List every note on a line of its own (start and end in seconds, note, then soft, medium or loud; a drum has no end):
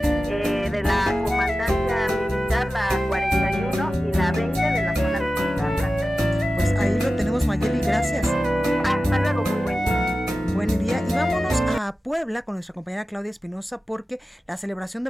0.00 0.61 G1 medium
0.00 0.83 G2 medium
0.00 0.41 F3 medium
0.00 0.41 A#3 medium
0.00 0.41 D4 medium
0.00 0.47 D5 medium
0.00 kick medium
0.00 closed hi-hat soft
0.00 shaker medium
0.23 closed hi-hat soft
0.23 shaker soft
0.43 0.72 F3 medium
0.43 0.72 A#3 medium
0.43 0.72 D4 medium
0.43 cross-stick medium
0.43 closed hi-hat soft
0.43 shaker medium
0.64 0.87 D2 medium
0.64 kick soft
0.64 closed hi-hat soft
0.64 shaker soft
0.84 1.24 F#1 medium
0.84 1.65 F#3 medium
0.84 0.97 A#3 medium
0.84 0.97 E4 soft
0.84 0.97 G#4 medium
0.84 kick medium
0.84 closed hi-hat soft
0.84 shaker medium
1.05 1.64 A#3 medium
1.05 1.64 E4 medium
1.05 1.65 G#4 medium
1.05 cross-stick medium
1.05 closed hi-hat soft
1.05 shaker soft
1.26 1.65 C#2 medium
1.26 1.51 F#5 medium
1.26 closed hi-hat soft
1.26 shaker medium
1.46 1.71 E5 medium
1.46 kick soft
1.46 closed hi-hat soft
1.46 shaker soft
1.66 2.25 F1 medium
1.66 2.48 F3 medium
1.66 2.06 A3 medium
1.66 2.06 E4 medium
1.66 2.06 G4 medium
1.66 1.91 C5 medium
1.66 kick medium
1.66 cross-stick medium
1.66 closed hi-hat soft
1.66 shaker medium
1.87 2.30 B4 medium
1.87 closed hi-hat soft
1.87 shaker soft
2.08 2.64 A3 medium
2.08 2.64 E4 medium
2.08 2.64 G4 medium
2.08 cross-stick medium
2.08 closed hi-hat soft
2.08 shaker medium
2.29 2.48 C2 medium
2.29 2.49 B4 medium
2.29 kick soft
2.29 closed hi-hat soft
2.29 shaker soft
2.48 2.88 C2 medium
2.48 3.29 C3 medium
2.48 2.70 B4 medium
2.48 kick medium
2.48 closed hi-hat soft
2.48 shaker medium
2.70 3.14 C5 medium
2.70 closed hi-hat soft
2.70 shaker soft
2.90 3.28 C2 medium
2.90 3.18 A3 medium
2.90 3.18 E4 soft
2.90 3.19 G4 medium
2.90 cross-stick medium
2.90 closed hi-hat soft
2.90 shaker medium
3.11 3.73 G5 medium
3.11 kick soft
3.11 closed hi-hat soft
3.11 shaker soft
3.31 3.89 A1 medium
3.31 4.11 A2 medium
3.31 3.44 G3 medium
3.31 3.44 C#4 medium
3.31 3.44 F#4 medium
3.31 kick medium
3.31 closed hi-hat soft
3.31 shaker medium
3.52 3.70 G3 medium
3.52 3.70 C#4 medium
3.52 3.70 F#4 medium
3.52 closed hi-hat soft
3.52 shaker soft
3.72 4.10 G3 medium
3.72 4.11 C#4 medium
3.72 4.11 F#4 medium
3.72 cross-stick medium
3.72 closed hi-hat soft
3.72 shaker medium
3.92 4.12 E2 medium
3.92 kick soft
3.92 closed hi-hat soft
3.92 shaker soft
4.13 4.52 E2 medium
4.13 4.94 E3 medium
4.13 4.31 G3 medium
4.13 4.31 C#4 medium
4.13 4.31 F#4 medium
4.13 kick medium
4.13 closed hi-hat soft
4.13 shaker medium
4.34 4.93 G3 medium
4.34 4.93 C#4 medium
4.34 4.93 F#4 medium
4.34 cross-stick medium
4.34 closed hi-hat soft
4.34 shaker soft
4.53 4.93 A1 medium
4.53 4.79 F#5 loud
4.53 closed hi-hat soft
4.53 shaker medium
4.74 4.97 E5 medium
4.74 kick soft
4.74 closed hi-hat soft
4.74 shaker soft
4.95 5.53 D2 medium
4.95 5.76 D3 medium
4.95 5.23 F#3 medium
4.95 5.23 C#4 medium
4.95 5.23 E4 medium
4.95 5.22 C#5 loud
4.95 kick medium
4.95 cross-stick medium
4.95 closed hi-hat soft
4.95 shaker medium
5.15 closed hi-hat soft
5.15 shaker soft
5.20 5.59 B4 medium
5.36 6.16 F#3 medium
5.36 6.16 C#4 medium
5.36 6.16 E4 medium
5.36 cross-stick medium
5.36 closed hi-hat soft
5.36 shaker medium
5.56 5.76 A1 medium
5.56 kick soft
5.56 closed hi-hat soft
5.56 shaker soft
5.61 5.82 A4 medium
5.77 6.16 A1 medium
5.77 6.58 A2 medium
5.77 6.03 C#5 medium
5.77 kick medium
5.77 closed hi-hat soft
5.77 shaker medium
5.97 closed hi-hat soft
5.97 shaker soft
6.02 6.44 D5 medium
6.18 6.57 A1 medium
6.18 6.58 F#3 medium
6.18 6.58 C#4 soft
6.18 6.58 E4 medium
6.18 cross-stick medium
6.18 closed hi-hat soft
6.18 shaker medium
6.38 7.02 E5 medium
6.38 kick soft
6.38 closed hi-hat soft
6.38 shaker soft
6.58 7.17 G1 medium
6.58 7.39 G2 medium
6.58 6.71 F3 medium
6.58 6.71 B3 soft
6.58 6.71 E4 medium
6.58 kick medium
6.58 closed hi-hat soft
6.58 shaker medium
6.79 6.97 F3 medium
6.79 6.97 B3 medium
6.79 6.97 E4 medium
6.79 closed hi-hat soft
6.79 shaker soft
6.99 7.40 F3 medium
6.99 7.41 B3 medium
6.99 7.41 E4 medium
6.99 cross-stick medium
6.99 closed hi-hat soft
6.99 shaker medium
7.20 7.40 D2 medium
7.20 kick soft
7.20 closed hi-hat soft
7.20 shaker soft
7.40 7.79 D2 medium
7.40 8.20 D3 medium
7.40 kick medium
7.40 closed hi-hat soft
7.40 shaker medium
7.61 8.19 F3 medium
7.61 8.20 B3 medium
7.61 8.20 E4 medium
7.61 cross-stick medium
7.61 closed hi-hat soft
7.61 shaker soft
7.82 8.20 D2 medium
7.82 8.06 F5 medium
7.82 closed hi-hat soft
7.82 shaker medium
8.02 8.24 E5 medium
8.02 kick soft
8.02 closed hi-hat soft
8.02 shaker soft
8.22 8.80 C2 medium
8.22 9.02 C3 medium
8.22 8.61 E3 medium
8.22 8.61 B3 soft
8.22 8.61 D4 medium
8.22 9.83 E4 soft
8.22 8.46 C5 medium
8.22 9.85 D5 medium
8.22 9.84 B5 soft
8.22 kick medium
8.22 cross-stick medium
8.22 closed hi-hat soft
8.22 shaker medium
8.44 8.85 B4 medium
8.44 closed hi-hat soft
8.44 shaker soft
8.64 9.42 E3 medium
8.64 9.43 B3 medium
8.64 9.43 D4 medium
8.64 cross-stick medium
8.64 closed hi-hat soft
8.64 shaker medium
8.84 9.03 G2 medium
8.84 9.04 B4 medium
8.84 kick soft
8.84 closed hi-hat soft
8.84 shaker soft
9.04 9.43 G2 medium
9.04 9.85 G2 medium
9.04 9.29 B4 medium
9.04 kick medium
9.04 closed hi-hat soft
9.04 shaker medium
9.24 9.69 C5 medium
9.24 closed hi-hat soft
9.24 shaker soft
9.45 9.84 G2 medium
9.45 9.73 E3 medium
9.45 9.73 B3 medium
9.45 9.74 D4 medium
9.45 cross-stick medium
9.45 closed hi-hat soft
9.45 shaker medium
9.66 10.28 F#5 loud
9.66 kick soft
9.66 closed hi-hat soft
9.66 shaker soft
9.85 10.44 B1 medium
9.85 10.66 B2 medium
9.85 10.13 F3 medium
9.85 10.13 A3 medium
9.85 11.46 D#4 medium
9.85 10.13 D#4 medium
9.85 11.47 A4 soft
9.85 11.48 B4 soft
9.85 kick medium
9.85 closed hi-hat soft
9.85 shaker medium
9.91 11.49 F6 medium
10.07 closed hi-hat soft
10.07 shaker soft
10.27 10.68 F3 medium
10.27 10.69 A3 medium
10.27 10.69 D#4 medium
10.27 cross-stick medium
10.27 closed hi-hat soft
10.27 shaker medium
10.48 10.67 F#2 medium
10.48 kick soft
10.48 closed hi-hat soft
10.48 shaker soft
10.67 11.48 F#2 medium
10.67 11.07 F#2 medium
10.67 kick medium
10.67 closed hi-hat soft
10.67 shaker medium
10.88 11.47 F3 medium
10.88 11.48 A3 medium
10.88 11.48 D#4 medium
10.88 cross-stick medium
10.88 closed hi-hat soft
10.88 shaker soft
11.09 11.47 F2 medium
11.09 11.34 F5 medium
11.09 closed hi-hat soft
11.09 shaker medium
11.30 11.55 D#5 medium
11.30 kick soft
11.30 closed hi-hat soft
11.30 shaker soft
11.49 11.78 A#1 medium
11.49 11.78 A#3 medium
11.49 11.78 C4 medium
11.49 11.78 D4 medium
11.49 11.78 A4 medium
11.49 11.78 C5 medium
11.49 11.78 A5 soft
11.49 kick medium
11.49 cross-stick medium
11.49 closed hi-hat soft
11.49 shaker medium
11.53 11.76 C5 medium
11.53 11.78 D5 medium
11.70 11.78 A#4 medium
11.70 closed hi-hat soft
11.70 shaker soft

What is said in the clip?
eh, de la comandancia militar, la 41 y la 20 de la zona militar blanca. Pues ahí lo tenemos, Mayeli, gracias. Hasta luego, muy buen día. Buen día y vámonos a Puebla con nuestra compañera Claudia Espinosa porque la celebración de